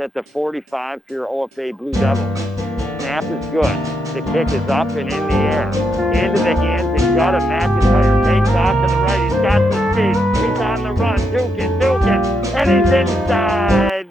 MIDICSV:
0, 0, Header, 1, 5, 480
1, 0, Start_track
1, 0, Key_signature, -2, "minor"
1, 0, Tempo, 419580
1, 289, Time_signature, 4, 2, 24, 8
1, 15897, End_track
2, 0, Start_track
2, 0, Title_t, "Flugelhorn"
2, 0, Program_c, 0, 56
2, 5861, Note_on_c, 0, 67, 83
2, 6517, Note_off_c, 0, 67, 0
2, 6839, Note_on_c, 0, 65, 86
2, 7293, Note_on_c, 0, 63, 79
2, 7310, Note_off_c, 0, 65, 0
2, 7515, Note_off_c, 0, 63, 0
2, 7522, Note_on_c, 0, 62, 79
2, 7784, Note_on_c, 0, 65, 79
2, 7801, Note_off_c, 0, 62, 0
2, 8005, Note_off_c, 0, 65, 0
2, 8012, Note_on_c, 0, 65, 84
2, 8223, Note_off_c, 0, 65, 0
2, 8235, Note_on_c, 0, 68, 86
2, 8736, Note_on_c, 0, 67, 106
2, 8753, Note_off_c, 0, 68, 0
2, 9706, Note_on_c, 0, 70, 94
2, 9724, Note_off_c, 0, 67, 0
2, 10665, Note_on_c, 0, 72, 88
2, 10682, Note_off_c, 0, 70, 0
2, 10872, Note_off_c, 0, 72, 0
2, 10879, Note_on_c, 0, 72, 89
2, 11134, Note_on_c, 0, 69, 86
2, 11151, Note_off_c, 0, 72, 0
2, 11364, Note_on_c, 0, 70, 95
2, 11381, Note_off_c, 0, 69, 0
2, 11617, Note_on_c, 0, 71, 94
2, 11634, Note_off_c, 0, 70, 0
2, 12109, Note_on_c, 0, 66, 79
2, 12126, Note_off_c, 0, 71, 0
2, 12565, Note_off_c, 0, 66, 0
2, 13519, Note_on_c, 0, 67, 91
2, 14181, Note_off_c, 0, 67, 0
2, 14490, Note_on_c, 0, 65, 82
2, 14965, Note_on_c, 0, 63, 78
2, 14983, Note_off_c, 0, 65, 0
2, 15196, Note_on_c, 0, 62, 74
2, 15214, Note_off_c, 0, 63, 0
2, 15451, Note_on_c, 0, 65, 76
2, 15468, Note_off_c, 0, 62, 0
2, 15696, Note_on_c, 0, 64, 85
2, 15713, Note_off_c, 0, 65, 0
2, 15897, Note_off_c, 0, 64, 0
2, 15897, End_track
3, 0, Start_track
3, 0, Title_t, "Nylon-string guitar"
3, 0, Program_c, 1, 24
3, 2229, Note_on_c, 1, 52, 50
3, 2231, Note_on_c, 1, 43, 62
3, 2238, Note_on_c, 1, 58, 58
3, 2245, Note_on_c, 1, 62, 56
3, 2699, Note_off_c, 1, 52, 0
3, 2705, Note_off_c, 1, 58, 0
3, 2705, Note_off_c, 1, 62, 0
3, 2949, Note_on_c, 1, 52, 55
3, 2952, Note_on_c, 1, 58, 59
3, 2957, Note_on_c, 1, 62, 56
3, 3161, Note_off_c, 1, 43, 0
3, 3192, Note_on_c, 1, 50, 64
3, 3626, Note_off_c, 1, 52, 0
3, 3626, Note_off_c, 1, 58, 0
3, 3629, Note_off_c, 1, 62, 0
3, 3672, Note_on_c, 1, 52, 43
3, 3677, Note_on_c, 1, 58, 51
3, 3683, Note_on_c, 1, 62, 54
3, 4108, Note_off_c, 1, 52, 0
3, 4110, Note_off_c, 1, 58, 0
3, 4113, Note_off_c, 1, 62, 0
3, 4123, Note_off_c, 1, 50, 0
3, 4151, Note_on_c, 1, 48, 66
3, 4152, Note_on_c, 1, 51, 56
3, 4156, Note_on_c, 1, 58, 49
3, 4162, Note_on_c, 1, 62, 55
3, 4827, Note_off_c, 1, 51, 0
3, 4832, Note_off_c, 1, 58, 0
3, 4832, Note_off_c, 1, 62, 0
3, 4872, Note_on_c, 1, 51, 64
3, 4879, Note_on_c, 1, 58, 57
3, 4879, Note_on_c, 1, 62, 57
3, 5084, Note_off_c, 1, 48, 0
3, 5120, Note_on_c, 1, 43, 64
3, 5309, Note_off_c, 1, 51, 0
3, 5311, Note_off_c, 1, 62, 0
3, 5312, Note_off_c, 1, 58, 0
3, 5355, Note_on_c, 1, 51, 52
3, 5359, Note_on_c, 1, 58, 55
3, 5360, Note_on_c, 1, 62, 63
3, 6031, Note_off_c, 1, 51, 0
3, 6031, Note_off_c, 1, 58, 0
3, 6034, Note_off_c, 1, 62, 0
3, 6049, Note_off_c, 1, 43, 0
3, 6069, Note_on_c, 1, 43, 53
3, 6072, Note_on_c, 1, 53, 49
3, 6076, Note_on_c, 1, 62, 61
3, 6077, Note_on_c, 1, 58, 58
3, 6376, Note_off_c, 1, 53, 0
3, 6377, Note_off_c, 1, 58, 0
3, 6379, Note_off_c, 1, 62, 0
3, 6554, Note_on_c, 1, 53, 53
3, 6560, Note_on_c, 1, 58, 56
3, 6567, Note_on_c, 1, 62, 57
3, 6991, Note_off_c, 1, 53, 0
3, 6994, Note_off_c, 1, 58, 0
3, 6998, Note_off_c, 1, 62, 0
3, 7004, Note_off_c, 1, 43, 0
3, 7024, Note_on_c, 1, 53, 50
3, 7029, Note_on_c, 1, 50, 54
3, 7033, Note_on_c, 1, 58, 57
3, 7039, Note_on_c, 1, 62, 61
3, 7226, Note_off_c, 1, 53, 0
3, 7230, Note_off_c, 1, 58, 0
3, 7234, Note_off_c, 1, 62, 0
3, 7266, Note_on_c, 1, 53, 53
3, 7274, Note_on_c, 1, 58, 57
3, 7274, Note_on_c, 1, 62, 62
3, 7948, Note_off_c, 1, 53, 0
3, 7951, Note_off_c, 1, 58, 0
3, 7952, Note_off_c, 1, 62, 0
3, 7964, Note_off_c, 1, 50, 0
3, 7980, Note_on_c, 1, 49, 52
3, 7988, Note_on_c, 1, 59, 50
3, 7990, Note_on_c, 1, 65, 66
3, 8907, Note_off_c, 1, 59, 0
3, 8910, Note_off_c, 1, 65, 0
3, 8920, Note_off_c, 1, 49, 0
3, 8948, Note_on_c, 1, 44, 58
3, 8949, Note_on_c, 1, 55, 57
3, 8955, Note_on_c, 1, 59, 62
3, 8960, Note_on_c, 1, 65, 64
3, 9423, Note_off_c, 1, 55, 0
3, 9427, Note_off_c, 1, 59, 0
3, 9430, Note_off_c, 1, 65, 0
3, 9675, Note_on_c, 1, 51, 62
3, 9681, Note_on_c, 1, 58, 63
3, 9687, Note_on_c, 1, 62, 72
3, 9883, Note_off_c, 1, 44, 0
3, 9903, Note_on_c, 1, 48, 55
3, 10353, Note_off_c, 1, 51, 0
3, 10353, Note_off_c, 1, 58, 0
3, 10358, Note_off_c, 1, 62, 0
3, 10636, Note_on_c, 1, 51, 59
3, 10643, Note_on_c, 1, 58, 57
3, 10648, Note_on_c, 1, 62, 62
3, 10839, Note_off_c, 1, 48, 0
3, 10879, Note_on_c, 1, 43, 57
3, 11311, Note_off_c, 1, 51, 0
3, 11313, Note_off_c, 1, 58, 0
3, 11317, Note_off_c, 1, 62, 0
3, 11365, Note_on_c, 1, 51, 44
3, 11369, Note_on_c, 1, 58, 55
3, 11376, Note_on_c, 1, 62, 53
3, 11663, Note_off_c, 1, 51, 0
3, 11664, Note_off_c, 1, 58, 0
3, 11669, Note_off_c, 1, 62, 0
3, 11806, Note_off_c, 1, 43, 0
3, 11842, Note_on_c, 1, 57, 52
3, 11843, Note_on_c, 1, 47, 55
3, 11851, Note_on_c, 1, 61, 57
3, 11860, Note_on_c, 1, 63, 59
3, 12308, Note_off_c, 1, 57, 0
3, 12314, Note_off_c, 1, 61, 0
3, 12316, Note_off_c, 1, 63, 0
3, 12555, Note_on_c, 1, 57, 53
3, 12565, Note_on_c, 1, 61, 67
3, 12566, Note_on_c, 1, 63, 59
3, 12767, Note_off_c, 1, 47, 0
3, 13228, Note_off_c, 1, 57, 0
3, 13233, Note_off_c, 1, 61, 0
3, 13233, Note_off_c, 1, 63, 0
3, 13272, Note_on_c, 1, 57, 57
3, 13276, Note_on_c, 1, 61, 49
3, 13282, Note_on_c, 1, 63, 60
3, 13574, Note_off_c, 1, 57, 0
3, 13576, Note_off_c, 1, 61, 0
3, 13579, Note_off_c, 1, 63, 0
3, 13759, Note_on_c, 1, 46, 58
3, 13761, Note_on_c, 1, 55, 52
3, 13765, Note_on_c, 1, 62, 53
3, 13769, Note_on_c, 1, 65, 58
3, 14224, Note_off_c, 1, 55, 0
3, 14228, Note_off_c, 1, 62, 0
3, 14229, Note_off_c, 1, 65, 0
3, 14471, Note_on_c, 1, 55, 60
3, 14482, Note_on_c, 1, 62, 60
3, 14486, Note_on_c, 1, 65, 66
3, 14683, Note_off_c, 1, 46, 0
3, 14709, Note_on_c, 1, 53, 55
3, 15143, Note_off_c, 1, 55, 0
3, 15149, Note_off_c, 1, 62, 0
3, 15149, Note_off_c, 1, 65, 0
3, 15182, Note_on_c, 1, 55, 46
3, 15192, Note_on_c, 1, 62, 58
3, 15195, Note_on_c, 1, 65, 56
3, 15618, Note_off_c, 1, 55, 0
3, 15624, Note_off_c, 1, 62, 0
3, 15624, Note_off_c, 1, 65, 0
3, 15636, Note_off_c, 1, 53, 0
3, 15651, Note_on_c, 1, 45, 56
3, 15659, Note_on_c, 1, 55, 51
3, 15660, Note_on_c, 1, 60, 52
3, 15668, Note_on_c, 1, 62, 65
3, 15897, Note_off_c, 1, 45, 0
3, 15897, Note_off_c, 1, 55, 0
3, 15897, Note_off_c, 1, 60, 0
3, 15897, Note_off_c, 1, 62, 0
3, 15897, End_track
4, 0, Start_track
4, 0, Title_t, "Upright bass"
4, 0, Program_c, 2, 32
4, 6063, Note_on_c, 2, 31, 83
4, 6739, Note_off_c, 2, 31, 0
4, 6776, Note_on_c, 2, 38, 91
4, 7003, Note_off_c, 2, 38, 0
4, 7017, Note_on_c, 2, 38, 97
4, 7467, Note_off_c, 2, 38, 0
4, 7500, Note_on_c, 2, 38, 81
4, 7949, Note_off_c, 2, 38, 0
4, 7972, Note_on_c, 2, 37, 87
4, 8653, Note_off_c, 2, 37, 0
4, 8694, Note_on_c, 2, 32, 96
4, 8923, Note_off_c, 2, 32, 0
4, 8932, Note_on_c, 2, 32, 95
4, 9385, Note_off_c, 2, 32, 0
4, 9411, Note_on_c, 2, 32, 88
4, 9864, Note_off_c, 2, 32, 0
4, 9897, Note_on_c, 2, 36, 89
4, 10575, Note_off_c, 2, 36, 0
4, 10617, Note_on_c, 2, 43, 87
4, 10844, Note_off_c, 2, 43, 0
4, 10860, Note_on_c, 2, 43, 92
4, 11308, Note_off_c, 2, 43, 0
4, 11335, Note_on_c, 2, 43, 94
4, 11785, Note_off_c, 2, 43, 0
4, 11824, Note_on_c, 2, 35, 80
4, 12496, Note_off_c, 2, 35, 0
4, 12534, Note_on_c, 2, 42, 90
4, 12760, Note_off_c, 2, 42, 0
4, 12773, Note_on_c, 2, 42, 95
4, 13222, Note_off_c, 2, 42, 0
4, 13252, Note_on_c, 2, 41, 86
4, 13701, Note_off_c, 2, 41, 0
4, 13741, Note_on_c, 2, 34, 93
4, 14412, Note_off_c, 2, 34, 0
4, 14455, Note_on_c, 2, 41, 85
4, 14678, Note_off_c, 2, 41, 0
4, 14689, Note_on_c, 2, 41, 96
4, 15137, Note_off_c, 2, 41, 0
4, 15160, Note_on_c, 2, 41, 88
4, 15612, Note_off_c, 2, 41, 0
4, 15653, Note_on_c, 2, 33, 78
4, 15897, Note_off_c, 2, 33, 0
4, 15897, End_track
5, 0, Start_track
5, 0, Title_t, "Drums"
5, 292, Note_on_c, 9, 42, 36
5, 406, Note_off_c, 9, 42, 0
5, 766, Note_on_c, 9, 42, 36
5, 880, Note_off_c, 9, 42, 0
5, 1240, Note_on_c, 9, 42, 34
5, 1354, Note_off_c, 9, 42, 0
5, 1726, Note_on_c, 9, 42, 30
5, 1840, Note_off_c, 9, 42, 0
5, 2202, Note_on_c, 9, 38, 21
5, 2205, Note_on_c, 9, 36, 54
5, 2316, Note_off_c, 9, 38, 0
5, 2320, Note_off_c, 9, 36, 0
5, 2449, Note_on_c, 9, 38, 20
5, 2563, Note_off_c, 9, 38, 0
5, 2691, Note_on_c, 9, 37, 56
5, 2691, Note_on_c, 9, 38, 22
5, 2806, Note_off_c, 9, 37, 0
5, 2806, Note_off_c, 9, 38, 0
5, 2933, Note_on_c, 9, 36, 20
5, 2937, Note_on_c, 9, 38, 21
5, 3047, Note_off_c, 9, 36, 0
5, 3051, Note_off_c, 9, 38, 0
5, 3174, Note_on_c, 9, 36, 48
5, 3178, Note_on_c, 9, 38, 23
5, 3289, Note_off_c, 9, 36, 0
5, 3292, Note_off_c, 9, 38, 0
5, 3419, Note_on_c, 9, 37, 54
5, 3419, Note_on_c, 9, 38, 22
5, 3533, Note_off_c, 9, 37, 0
5, 3533, Note_off_c, 9, 38, 0
5, 3660, Note_on_c, 9, 38, 20
5, 3774, Note_off_c, 9, 38, 0
5, 3897, Note_on_c, 9, 36, 19
5, 3900, Note_on_c, 9, 38, 18
5, 4012, Note_off_c, 9, 36, 0
5, 4015, Note_off_c, 9, 38, 0
5, 4140, Note_on_c, 9, 36, 56
5, 4145, Note_on_c, 9, 37, 59
5, 4145, Note_on_c, 9, 38, 23
5, 4255, Note_off_c, 9, 36, 0
5, 4260, Note_off_c, 9, 37, 0
5, 4260, Note_off_c, 9, 38, 0
5, 4389, Note_on_c, 9, 38, 21
5, 4503, Note_off_c, 9, 38, 0
5, 4627, Note_on_c, 9, 38, 26
5, 4742, Note_off_c, 9, 38, 0
5, 4865, Note_on_c, 9, 36, 23
5, 4874, Note_on_c, 9, 38, 22
5, 4979, Note_off_c, 9, 36, 0
5, 4988, Note_off_c, 9, 38, 0
5, 5106, Note_on_c, 9, 36, 56
5, 5115, Note_on_c, 9, 37, 47
5, 5115, Note_on_c, 9, 38, 23
5, 5220, Note_off_c, 9, 36, 0
5, 5230, Note_off_c, 9, 37, 0
5, 5230, Note_off_c, 9, 38, 0
5, 5349, Note_on_c, 9, 38, 23
5, 5464, Note_off_c, 9, 38, 0
5, 5588, Note_on_c, 9, 38, 18
5, 5703, Note_off_c, 9, 38, 0
5, 5821, Note_on_c, 9, 36, 20
5, 5824, Note_on_c, 9, 37, 45
5, 5824, Note_on_c, 9, 38, 19
5, 5936, Note_off_c, 9, 36, 0
5, 5939, Note_off_c, 9, 37, 0
5, 5939, Note_off_c, 9, 38, 0
5, 6058, Note_on_c, 9, 38, 25
5, 6060, Note_on_c, 9, 36, 55
5, 6172, Note_off_c, 9, 38, 0
5, 6174, Note_off_c, 9, 36, 0
5, 6299, Note_on_c, 9, 38, 22
5, 6414, Note_off_c, 9, 38, 0
5, 6542, Note_on_c, 9, 37, 59
5, 6542, Note_on_c, 9, 38, 23
5, 6656, Note_off_c, 9, 37, 0
5, 6656, Note_off_c, 9, 38, 0
5, 6779, Note_on_c, 9, 36, 24
5, 6780, Note_on_c, 9, 38, 22
5, 6893, Note_off_c, 9, 36, 0
5, 6894, Note_off_c, 9, 38, 0
5, 7018, Note_on_c, 9, 36, 55
5, 7018, Note_on_c, 9, 38, 21
5, 7132, Note_off_c, 9, 36, 0
5, 7133, Note_off_c, 9, 38, 0
5, 7263, Note_on_c, 9, 37, 52
5, 7263, Note_on_c, 9, 38, 23
5, 7377, Note_off_c, 9, 37, 0
5, 7377, Note_off_c, 9, 38, 0
5, 7499, Note_on_c, 9, 38, 20
5, 7614, Note_off_c, 9, 38, 0
5, 7739, Note_on_c, 9, 36, 21
5, 7747, Note_on_c, 9, 38, 21
5, 7853, Note_off_c, 9, 36, 0
5, 7861, Note_off_c, 9, 38, 0
5, 7976, Note_on_c, 9, 37, 60
5, 7976, Note_on_c, 9, 38, 24
5, 7977, Note_on_c, 9, 36, 58
5, 8090, Note_off_c, 9, 37, 0
5, 8090, Note_off_c, 9, 38, 0
5, 8091, Note_off_c, 9, 36, 0
5, 8219, Note_on_c, 9, 38, 23
5, 8333, Note_off_c, 9, 38, 0
5, 8454, Note_on_c, 9, 38, 25
5, 8569, Note_off_c, 9, 38, 0
5, 8689, Note_on_c, 9, 38, 22
5, 8695, Note_on_c, 9, 36, 23
5, 8803, Note_off_c, 9, 38, 0
5, 8809, Note_off_c, 9, 36, 0
5, 8927, Note_on_c, 9, 37, 52
5, 8927, Note_on_c, 9, 38, 21
5, 8933, Note_on_c, 9, 36, 52
5, 9041, Note_off_c, 9, 37, 0
5, 9041, Note_off_c, 9, 38, 0
5, 9048, Note_off_c, 9, 36, 0
5, 9173, Note_on_c, 9, 38, 22
5, 9287, Note_off_c, 9, 38, 0
5, 9420, Note_on_c, 9, 38, 22
5, 9534, Note_off_c, 9, 38, 0
5, 9658, Note_on_c, 9, 36, 17
5, 9660, Note_on_c, 9, 37, 54
5, 9660, Note_on_c, 9, 38, 22
5, 9773, Note_off_c, 9, 36, 0
5, 9774, Note_off_c, 9, 37, 0
5, 9774, Note_off_c, 9, 38, 0
5, 9900, Note_on_c, 9, 36, 58
5, 9900, Note_on_c, 9, 38, 24
5, 10014, Note_off_c, 9, 36, 0
5, 10015, Note_off_c, 9, 38, 0
5, 10146, Note_on_c, 9, 38, 22
5, 10261, Note_off_c, 9, 38, 0
5, 10377, Note_on_c, 9, 37, 60
5, 10377, Note_on_c, 9, 38, 25
5, 10491, Note_off_c, 9, 37, 0
5, 10491, Note_off_c, 9, 38, 0
5, 10619, Note_on_c, 9, 36, 24
5, 10621, Note_on_c, 9, 38, 23
5, 10733, Note_off_c, 9, 36, 0
5, 10736, Note_off_c, 9, 38, 0
5, 10860, Note_on_c, 9, 36, 57
5, 10864, Note_on_c, 9, 38, 22
5, 10974, Note_off_c, 9, 36, 0
5, 10978, Note_off_c, 9, 38, 0
5, 11104, Note_on_c, 9, 37, 54
5, 11104, Note_on_c, 9, 38, 21
5, 11219, Note_off_c, 9, 37, 0
5, 11219, Note_off_c, 9, 38, 0
5, 11348, Note_on_c, 9, 38, 23
5, 11463, Note_off_c, 9, 38, 0
5, 11580, Note_on_c, 9, 36, 21
5, 11584, Note_on_c, 9, 38, 20
5, 11695, Note_off_c, 9, 36, 0
5, 11699, Note_off_c, 9, 38, 0
5, 11820, Note_on_c, 9, 36, 60
5, 11823, Note_on_c, 9, 37, 65
5, 11823, Note_on_c, 9, 38, 24
5, 11935, Note_off_c, 9, 36, 0
5, 11937, Note_off_c, 9, 37, 0
5, 11937, Note_off_c, 9, 38, 0
5, 12063, Note_on_c, 9, 38, 23
5, 12177, Note_off_c, 9, 38, 0
5, 12299, Note_on_c, 9, 38, 23
5, 12414, Note_off_c, 9, 38, 0
5, 12537, Note_on_c, 9, 36, 22
5, 12542, Note_on_c, 9, 38, 22
5, 12651, Note_off_c, 9, 36, 0
5, 12657, Note_off_c, 9, 38, 0
5, 12775, Note_on_c, 9, 37, 55
5, 12775, Note_on_c, 9, 38, 23
5, 12776, Note_on_c, 9, 36, 57
5, 12890, Note_off_c, 9, 36, 0
5, 12890, Note_off_c, 9, 37, 0
5, 12890, Note_off_c, 9, 38, 0
5, 13013, Note_on_c, 9, 38, 22
5, 13127, Note_off_c, 9, 38, 0
5, 13262, Note_on_c, 9, 38, 22
5, 13376, Note_off_c, 9, 38, 0
5, 13497, Note_on_c, 9, 36, 22
5, 13503, Note_on_c, 9, 37, 45
5, 13503, Note_on_c, 9, 38, 19
5, 13611, Note_off_c, 9, 36, 0
5, 13618, Note_off_c, 9, 37, 0
5, 13618, Note_off_c, 9, 38, 0
5, 13737, Note_on_c, 9, 36, 65
5, 13743, Note_on_c, 9, 38, 23
5, 13851, Note_off_c, 9, 36, 0
5, 13857, Note_off_c, 9, 38, 0
5, 13986, Note_on_c, 9, 38, 24
5, 14101, Note_off_c, 9, 38, 0
5, 14219, Note_on_c, 9, 37, 63
5, 14219, Note_on_c, 9, 38, 24
5, 14333, Note_off_c, 9, 37, 0
5, 14333, Note_off_c, 9, 38, 0
5, 14455, Note_on_c, 9, 36, 23
5, 14457, Note_on_c, 9, 38, 23
5, 14569, Note_off_c, 9, 36, 0
5, 14572, Note_off_c, 9, 38, 0
5, 14695, Note_on_c, 9, 36, 52
5, 14699, Note_on_c, 9, 38, 25
5, 14809, Note_off_c, 9, 36, 0
5, 14813, Note_off_c, 9, 38, 0
5, 14938, Note_on_c, 9, 37, 56
5, 14938, Note_on_c, 9, 38, 23
5, 15052, Note_off_c, 9, 37, 0
5, 15052, Note_off_c, 9, 38, 0
5, 15178, Note_on_c, 9, 38, 21
5, 15292, Note_off_c, 9, 38, 0
5, 15415, Note_on_c, 9, 36, 21
5, 15420, Note_on_c, 9, 38, 20
5, 15529, Note_off_c, 9, 36, 0
5, 15534, Note_off_c, 9, 38, 0
5, 15653, Note_on_c, 9, 36, 62
5, 15653, Note_on_c, 9, 37, 57
5, 15653, Note_on_c, 9, 38, 22
5, 15767, Note_off_c, 9, 36, 0
5, 15768, Note_off_c, 9, 37, 0
5, 15768, Note_off_c, 9, 38, 0
5, 15897, End_track
0, 0, End_of_file